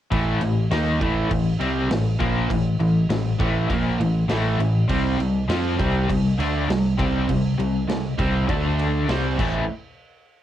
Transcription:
0.11 picked electric bass A1, overdriven electric guitar A2 E3 A3, kick, crash
0.41 picked electric bass A1, overdriven electric guitar A2 E3, crash
0.71 picked electric bass D#2, overdriven electric guitar D#3 A#3 D#4, snare, crash
1.00 picked electric bass A1, overdriven electric guitar A2 E3 A3, kick, crash
1.30 picked electric bass A1, overdriven electric guitar A2 E3, kick, crash
1.59 picked electric bass C2, overdriven electric guitar C3 G3 C4, crash
1.90 picked electric bass A1, overdriven electric guitar A2 E3, snare, crash
2.19 picked electric bass A#1, overdriven electric guitar A#2 F3 A#3, kick, crash
2.50 picked electric bass A1, overdriven electric guitar A2 E3, kick, crash
2.79 picked electric bass A1, overdriven electric guitar A2 E3, crash
3.09 picked electric bass A1, overdriven electric guitar A2 E3, snare, crash
3.39 picked electric bass A1, overdriven electric guitar A2 E3 A3, kick, crash
3.69 picked electric bass A#1, overdriven electric guitar A#2 F3 A#3, kick, crash
3.99 picked electric bass A1, overdriven electric guitar A2 E3, crash
4.29 picked electric bass A1, overdriven electric guitar A2 E3 A3, snare, crash
4.59 picked electric bass A1, overdriven electric guitar A2 E3, crash
4.89 picked electric bass C2, overdriven electric guitar C3 G3 C4, kick, crash
5.19 picked electric bass C2, overdriven electric guitar C3 G3, crash
5.49 picked electric bass F2, overdriven electric guitar F3 C4 F4, snare, crash
5.79 picked electric bass C2, overdriven electric guitar C3 G3 C4, kick, crash
6.09 picked electric bass C2, overdriven electric guitar C3 G3, kick, crash
6.38 picked electric bass D2, overdriven electric guitar D3 A3 D4, crash
6.68 picked electric bass C2, overdriven electric guitar C3 G3, snare, crash
6.98 picked electric bass C2, overdriven electric guitar C3 G3 C4, kick, crash
7.28 picked electric bass C2, overdriven electric guitar C3 G3, kick, crash
7.58 picked electric bass C2, overdriven electric guitar C3 G3, crash
7.88 picked electric bass C2, overdriven electric guitar C3 G3, snare, crash
8.19 picked electric bass C2, overdriven electric guitar C3 G3 C4, kick, crash
8.49 picked electric bass D2, overdriven electric guitar D3 A3 D4, kick, crash
8.79 crash
9.08 picked electric bass C2, overdriven electric guitar C3 G3 C4, snare, crash
9.38 picked electric bass A1, overdriven electric guitar A2 E3 A3 C4 E4, kick, crash

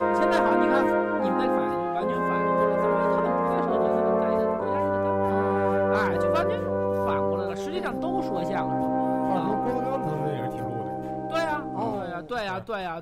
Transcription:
Already playing: tuba G#2, trombone D#4, trombone section F4, flugelhorn C5
0.01 cornet A#4
1.20 trombone C4, trombone section F4, cornet G#4, flugelhorn C5
2.00 tuba F2, trombone G#3, trombone section C5, cornet C5, flugelhorn D5
2.83 cornet A#4
3.26 trombone A#3, cornet G#4
3.68 tuba F#2, trombone A3, cornet F#4, trombone section C5, flugelhorn D5
4.14 cornet A4
4.59 tuba G2, trombone G3, trombone section B4, cornet B4, flugelhorn D5
5.57 cornet D5
6.11 trombone F3
6.67 trombone G3, trombone section B4, cornet B4, flugelhorn D5
7.87 tuba C2, flugelhorn D#4, trombone section D#4, cornet G5
7.91 trombone C4

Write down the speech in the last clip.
现在好像你看你们那反应就完全反应过来，怎么他怎么不在社团？他怎么在一个国家级的单位？哦，哎，就完全反过来了。实际上都说相声。话说郭德纲曾经也是铁路的呀。对呀，哦，对呀，对呀，对呀。